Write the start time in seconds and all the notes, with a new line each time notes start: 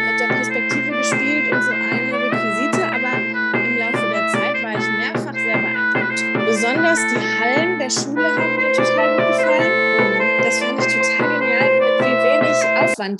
Already playing: A2 A4
0.10 frame drum
0.30 frame drum
0.50 C5
0.71 frame drum
0.91 D5, frame drum
1.11 C5, frame drum
1.52 B4, frame drum
1.72 C5
1.92 frame drum
2.12 D5, frame drum
2.32 E5, frame drum
2.52 frame drum
2.73 E5, frame drum
2.93 C5
3.13 frame drum
3.34 B4
3.53 A2 C5, frame drum
3.94 D5, frame drum
4.14 E5
4.33 D5, frame drum
4.54 C5, frame drum
4.75 A4, frame drum
4.94 frame drum
5.14 frame drum
5.35 C5
5.54 frame drum
5.74 B4, frame drum
5.95 C5, frame drum
6.02 B4
6.10 C5, frame drum
6.35 D5, frame drum
6.57 C5
6.75 B4, frame drum
6.97 A4
7.15 A4, frame drum
7.36 frame drum
7.56 frame drum
7.76 frame drum
7.96 frame drum
8.16 B4, frame drum
8.37 A2 C5, frame drum
8.58 C5
8.78 D5, frame drum
8.97 E5
9.18 D5, frame drum
9.38 C5
9.44 B4 C5
9.49 C5
9.58 A4, frame drum
9.78 frame drum
9.98 B4, frame drum
10.19 C5
10.38 C5, frame drum
10.61 D5
10.78 C5, frame drum
11.00 C5
11.19 B4, frame drum
11.41 C5
11.60 C5, frame drum
11.80 D5
12.00 E5, frame drum
12.41 E5, frame drum
12.62 C5
12.81 frame drum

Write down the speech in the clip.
mit der Perspektive gespielt und so eine Requisite, aber im Laufe der Zeit war ich mehrfach sehr beeindruckt. Besonders die Hallen der Schule haben mir total gut gefallen. Mhm. Das fand ich total genial, mit wie wenig Aufwand